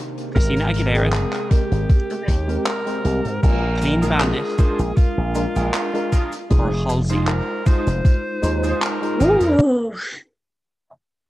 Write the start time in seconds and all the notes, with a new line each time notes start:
Already playing: C3 G#3 A#3 G5
0.17 closed hi-hat
0.35 G#1 G#3 C4 G4 A#4, kick, closed hi-hat
0.56 closed hi-hat
0.74 closed hi-hat
0.94 G#3 C4 G#4 A#4 G5, closed hi-hat
1.13 clap, closed hi-hat
1.33 clap, closed hi-hat
1.50 G#3 C4 G4 A#4, kick, closed hi-hat
1.71 G#1, closed hi-hat
1.89 kick, closed hi-hat
2.10 closed hi-hat
2.28 D#2, kick, closed hi-hat
2.47 G#3 C4 G4 A#4, closed hi-hat
2.66 A#4, clap, closed hi-hat
2.86 G#3 C4 G4 C5, closed hi-hat
3.04 C2 G#3 C4 G4 A#4, closed hi-hat
3.25 G#2, closed hi-hat
3.42 A#1 G#3 D4 F4 A#4, kick, closed hi-hat, crash, cabasa
3.81 muted clean electric guitar stroke, closed hi-hat, cabasa
4.01 G#3 D4 F4 G#4 A#4, closed hi-hat, cabasa
4.20 G#4, clap, closed hi-hat, cabasa
4.58 G#3 D4 F4 G#4 A#4 C5, kick, closed hi-hat, cabasa
4.79 A#1, closed hi-hat, cabasa
4.97 F4, kick, closed hi-hat, cabasa
5.18 A#1
5.34 G#3 D4 F4 A#4, muted clean electric guitar stroke, closed hi-hat, cabasa
5.56 A#1 D4 F4 G#4 A#4, closed hi-hat, cabasa
5.74 F4, clap, closed hi-hat, cabasa
5.93 G#3 D4 F4 A#4, closed hi-hat
6.12 D4 F4 G#4 A#4, kick, closed hi-hat, cabasa
6.32 closed hi-hat, cabasa
6.50 F1 G#3 D#4 F4 G#4 C5, kick, closed hi-hat, cabasa
6.89 muted clean electric guitar stroke, closed hi-hat, cabasa
7.09 G#3 D#4 F4 G#4 C5, closed hi-hat, cabasa
7.27 A#4, clap, closed hi-hat, cabasa
7.65 G#3 D#4 F4 G#4 C5, kick, closed hi-hat, cabasa
7.87 F1, closed hi-hat, cabasa
8.05 kick, closed hi-hat, cabasa
8.42 D#2 G#3 D#4 F4 C5, muted clean electric guitar stroke, closed hi-hat, cabasa
8.63 D#4 F4 G#4 C5, closed hi-hat, cabasa
8.82 A#4, clap, closed hi-hat, cabasa
9.01 G#3 D#4 F4 C5, closed hi-hat
9.20 G#1 D#4 F4 G#4 A#4, closed hi-hat, cabasa
9.40 F2, closed hi-hat, cabasa
9.58 A#3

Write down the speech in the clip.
Christina Aguilera, Okay. Clean Bandit, or Halsey. Ooh.